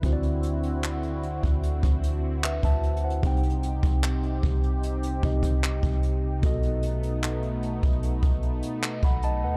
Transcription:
0.02 D2 D3 C4 E4 F#4, kick, closed hi-hat
0.06 C5
0.13 D5
0.23 closed hi-hat
0.43 closed hi-hat
0.63 closed hi-hat
0.83 clap, closed hi-hat
1.03 closed hi-hat
1.23 closed hi-hat
1.43 D2, kick, closed hi-hat
1.63 closed hi-hat
1.83 D2, kick, closed hi-hat
2.04 closed hi-hat
2.43 B4 E5, clap, closed hi-hat
2.63 D2 E5 A5, kick, closed hi-hat
2.83 closed hi-hat
2.97 closed hi-hat
3.04 C5 F#5
3.10 closed hi-hat
3.23 C2 C3 C4 D#4 G4, kick, closed hi-hat
3.27 G5
3.37 closed hi-hat
3.43 closed hi-hat
3.50 closed hi-hat
3.63 closed hi-hat
3.83 C2, kick, closed hi-hat
4.03 clap, closed hi-hat
4.23 closed hi-hat
4.43 C2, kick, closed hi-hat
4.63 closed hi-hat
4.83 closed hi-hat
5.03 closed hi-hat
5.23 C2 C3 C4 D#4 G4 D#5, kick, closed hi-hat
5.43 kick, closed hi-hat
5.63 clap, closed hi-hat
5.83 C2, kick, closed hi-hat
6.03 closed hi-hat
6.42 B1 B2 A3 B3 F#4 A4, kick, closed hi-hat
6.46 D#5
6.63 closed hi-hat
6.83 closed hi-hat
7.03 closed hi-hat
7.23 clap, closed hi-hat
7.43 closed hi-hat
7.63 closed hi-hat
7.83 B1, kick, closed hi-hat
8.03 closed hi-hat
8.23 B1, kick, closed hi-hat
8.43 closed hi-hat
8.63 closed hi-hat
8.82 clap, closed hi-hat
9.03 B1 F#5 B5, kick, closed hi-hat
9.23 D#5 A5, closed hi-hat
9.43 D#2 B4 F#5

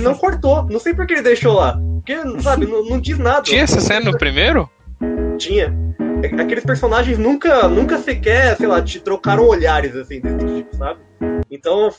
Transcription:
0.28 B1
0.44 E2
0.93 C#2
1.42 C#3
1.58 D#2
1.74 E2
2.24 C#2
2.40 C#2
2.89 C#2
3.06 E2
3.55 C#2
4.04 C#3
4.21 B1
4.37 C#2
4.86 B1
5.01 B1 B3 E4 G#4 D#5
5.17 B1 B3 E4 G#4 D#5
5.50 B1
5.66 E2
5.99 B3 E4 G#4 D#5
6.16 C#2
6.32 B3 E4 G#4 D#5
6.65 C#3
6.81 B1
6.98 C#2
7.46 B1
7.62 B1 B3 E4 G#4 E5
7.79 B3 E4 G#4 D#5
8.12 B1
8.28 E2
8.59 B3 E4 G#4 D#5
8.77 C#2
9.25 C#3 B3 E4 G#4 D#5
9.42 B1
9.59 C#2
10.08 B1
10.23 B1 B3 E4 G#4 D#5
10.38 B3 E4 G#4 D#5
10.73 B1
11.21 E2 B3 E4 G#4 D#5
11.38 E2

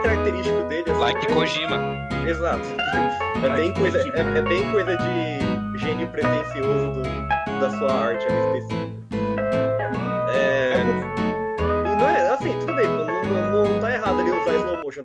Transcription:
0.04 E2 E3 G#3 B3 D#4 G#4 B4 D#5
0.44 E3 G#3 B3 D#4 G#4
0.87 E2 E3 G#3 B3 D#4 G#4 B4
1.15 A4 C#5
1.28 D#2 E3 G#3 B3 D#4 G#4 B4 D#5
1.55 C#5 F5
1.68 C#2 C#3 G#3 B3 F4 G#4
2.10 C#2 C#3 G#3 B3 F4 G#4
2.51 D#2 C#3 G#3 B3 F4 G#4
2.79 F5 G#5
2.92 F2 C#3 G#3 B3 F4 G#4
3.20 A4 C#5
3.34 F#2 C#3 E3 A#3 C#4 F#4 C#5 E5
3.75 C#3 E3 A#3 C#4 F#4
4.16 G#1 C#3 E3 A#3 C#4 F#4 A#4
4.46 A#4 C#5
4.57 A#1 C#3 E3 A#3 C#4 F#4 C#5 E5
4.87 D#5 F#5
4.99 B1 B2 F#3 B3 D#4 F#4
5.40 G#1 B2 F#3 B3 D#4 F#4
5.81 A1 B2 F#3 B3 D#4 F#4
6.21 B1 B2 F#3 B3 D#4 F#4 B4 D#5
6.41 D#5
6.51 C#5 E5
6.63 C#2 C#3 G#3 C#4 E4 G#4
7.04 C#3 G#3 C#4 E4 G#4
7.31 E5 G#5
7.46 G#1 C#3 G#3 C#4 E4 G#4 C#5 F#5
7.73 C#5 E5
7.88 C#3 G#3 C#4 E4 G#4
8.14 A4 C5
8.29 A1 E3 A3 C4 E4 B4
8.69 E3 A3 C4 E4 B4
9.11 G#1 E3 A3 C4 E4 B4
9.38 C5 E5
9.52 A1 E3 A3 C4 E4 B4
9.79 G#4 B4
9.93 B1 B2 F#3 A3 D#4 F#4 B4 D#5
10.34 B2 F#3 A3 D#4 F#4
10.56 C#5
10.74 F#1 B2 F#3 A3 D#4 F#4 B4
11.02 A4 C#5
11.17 B2 F#3 A3 D#4 F#4
11.57 E2 E3 G#3 B3 D#4 G#4 B4 D#5
11.85 E5 G#5
11.99 E3 G#3 B3 D#4 G#4
12.40 B1 E3 G#3 B3 D#4 G#4
12.68 C#5 E5
12.83 E3 G#3 B3 D#4 G#4
13.08 A4 C#5
13.23 G#1 D#3 F#3 B3 D#4 G#4 B4 D#5
13.64 D#3 F#3 B3 D#4 G#4
14.05 D#2 D#3 F#3 B3 D#4 G#4 B4
14.32 A4 C#5
14.47 D#3 F#3 B3 D#4 G#4 B4 D#5
14.74 B4 E5

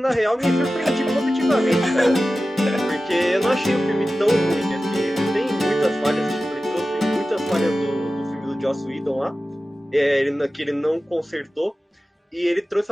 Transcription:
0.43 F3 A3 C4 F4 A4
0.64 A3 C4 F4 A4
0.86 F3 A3 C4 F4 A4
1.08 A3 C4 F4 A4
1.18 C4 F4 A4
1.40 C4 F4 A4
1.50 A3 C4 F4 A4
1.72 F3 A3 C4 F4 A4
1.82 C4 F4 A4
2.03 C4 F4 A4
2.15 G3 B3 D4 G4 A4
2.36 B3 D4 G4 A4
2.57 G3 B3 D4 G4 A4
2.78 B3 D4 G4 A4
2.89 D4 G4 A4
3.10 D4 G4 A4
3.20 B3 D4 G4 A4
3.42 G3 B3 D4 G4 A4
3.52 D4 G4 A4
3.64 A2 E3 G3 C#4 G4 A4
4.07 G3 C#4 G4 A4
4.28 A2 E3 G3 C#4 G4 A4
4.50 G3 C#4 G4 A4
4.61 G3 C#4 G4 A4
4.82 G3 C#4 G4 A4
4.94 G3 C#4 G4 A4
5.16 A2 E3 G3 C#4 G4 A4
5.26 G3 C#4 G4 A4
5.47 G3 C#4 G4 A4
5.60 D3 A3 D4 F#4 A4
5.82 A3 D4 F#4 A4
6.05 D3 A3 D4 F#4 A4
6.29 A3 D4 F#4 A4
6.41 D4 F#4 A4
6.63 D4 F#4 A4
6.77 A3 D4 F#4 A4
7.01 D3 A3 D4 F#4 A4
7.13 D4 F#4 A4
7.37 D4 F#4 A4
7.46 A2 E3
7.52 G3 C#4
7.56 G4 A4

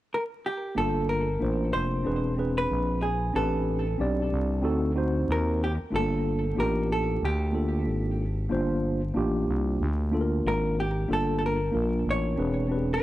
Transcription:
0.14 A#4
0.46 G4
0.75 G1 A#3 D4 F4 A4
1.09 A#4
1.39 A1 A#3 D4 F4 C5
1.73 F1 C5
2.04 E1 C4 D4 G#4 B4
2.37 C4 D4 G#4 B4
2.58 B4
2.70 A#1
3.02 G#4
3.33 A1 C4 D4 G4 A4 B4
3.98 B1 C4 D4 G4 D5
4.31 C2
4.62 D2 C4 D#4 F#4 A4
4.94 C4 D#4 F#4 C5
5.28 D#2 A#4
5.64 G4
5.80 D#2
5.90 G1 A3 D4 F4 A4
5.96 A#3 A4
6.55 A1 A#3 D4 F4 G4
6.60 A#4
6.92 A4
7.22 D2 G4
7.52 A#3 D4 F4 A4
7.86 G#1
8.49 G1 A#3 D4 F4 C5
9.14 A1 A#3 D4 F4 G4
9.48 C2
9.80 D2
10.11 A#3 D4 F4 A4
10.21 A#4
10.44 G#1 A#4
10.80 G4
11.08 G1 A#3 D4 F4 A4
11.13 A4
11.39 A4
11.46 A#4
11.71 A#1 A#3 D4 F4 A#4
12.05 A1
12.11 C#5
12.36 E1 C4 D4 G#4 B4
12.68 C4 D4 G4 B4
12.77 G#4
12.94 B4

